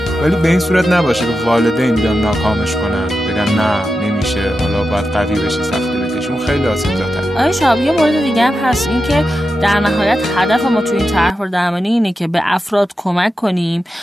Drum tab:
HH |xxxxxx|xxxxxx|xxxxxx|xxxxxx|
SD |---r--|---r--|---r--|---r--|
BD |o-----|o----o|o----o|o----o|

HH |xxxxxx|
SD |--rr--|
BD |o-----|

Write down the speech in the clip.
ولی به این صورت نباشه که والدین بیان ناکامش کنن بگن نه نمیشه حالا باید قوی بشی سختی بکشی. اون خیلی آسیب زاتره آیا شاب یه مورد دیگه هم هست این که در نهایت هدف ما تو این طرح درمانی اینه که به افراد کمک کنیم